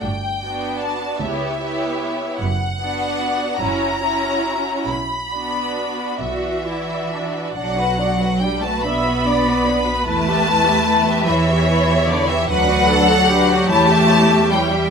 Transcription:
<<
  \new Staff \with { instrumentName = "Violin section" } { \time 6/8 \key b \minor \tempo 4. = 49 g''4 a''8 e''4. | fis''4. ais''4. | b''4. e''4. | fis''4 g''16 a''16 b''4. |
a''4. e''4 d''16 e''16 | fis''4. a''4 g''8 | }
  \new Staff \with { instrumentName = "Violin section" } { \time 6/8 \key b \minor r8 <fis' d''>4 <g' cis''>8 <g' cis''>4 | r8 <fis' d''>4 <fis' cis''>8 <fis' cis''>4 | r8 <fis' d''>4. <fis' d''>4 | <d' d''>16 <fis' b'>16 <d' d''>16 <fis' b'>16 <d' d''>16 <fis' b'>16 <d' d''>16 <fis' b'>16 <d' d''>16 <fis' b'>16 <d' d''>16 <fis' b'>16 |
<e' b'>16 <g' e''>16 <e' b'>16 <g' e''>16 <e' b'>16 <g' e''>16 <e' b'>16 <g' e''>16 <e' b'>16 <g' e''>16 <e' b'>16 <g' e''>16 | <d' b'>16 <fis' d''>16 <d' b'>16 <fis' d''>16 <d' b'>16 <fis' d''>16 <e' cis''>16 <g' e''>16 <e' cis''>16 <g' e''>16 <e' cis''>16 <g' e''>16 | }
  \new Staff \with { instrumentName = "Viola section" } { \time 6/8 \key b \minor r8 <b d'>4 <b e'>8 <b e'>4 | r8 <b d'>4 <cis' e'>8 <cis' e'>4 | r8 <b d'>4 fis'8 e'8 d'8 | r4. e''8 d''8 b'8~ |
b'4. cis''4. | b'8 a'8 g'2 | }
  \new Staff \with { instrumentName = "Cello section" } { \clef bass \time 6/8 \key b \minor g,4. cis,4. | fis,4. fis,4. | b,4. <b, e>4. | fis4 g16 a16 b4. |
a4. e4 d16 e16 | fis4. a4 g8 | }
  \new Staff \with { instrumentName = "Double bass section" } { \clef bass \time 6/8 \key b \minor g,,4. cis,4. | fis,,4. fis,,4. | b,,4. b,,4. | b,,4. b,,4. |
e,4. e,4. | d,4. e,4. | }
>>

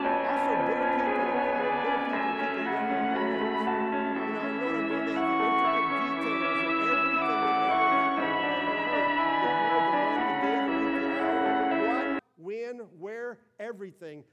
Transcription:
<<
  \new Staff \with { instrumentName = "Violin" } { \time 4/4 \key a \major \tempo 4 = 59 gis''2.~ gis''8 r8 | r4 cis'''4 d'''8 e'''8 d'''8 cis'''8 | b''2.~ b''8 r8 | }
  \new Staff \with { instrumentName = "Violin" } { \time 4/4 \key a \major cis''8 b'8 cis''8 d''8 e''8 fis''8 b''8 a''8 | e''4 fis''8 e''4. fis''4 | e''4 gis''4 fis''8 e''8 fis''8 e''8 | }
  \new Staff \with { instrumentName = "Grand piano" } { \time 4/4 \key a \major eis,16 cis'16 eis16 cis'16 gis'16 b16 gis'16 cis'16 fis,16 cis'16 cis16 cis'16 fis'16 a16 fis'16 cis'16 | a,16 cis'16 e16 cis'16 e'16 a16 e'16 cis'16 e16 cis'16 e16 cis'16 e'16 a16 e'16 cis'16 | gis,16 d'16 gis16 d'16 e'16 b16 e'16 d'16 a,16 cis'16 e16 cis'16 e'16 a16 e'16 cis'16 | }
  \new Staff \with { instrumentName = "Cello" } { \clef bass \time 4/4 \key a \major b2 a2 | e4 e2. | e2 cis2 | }
>>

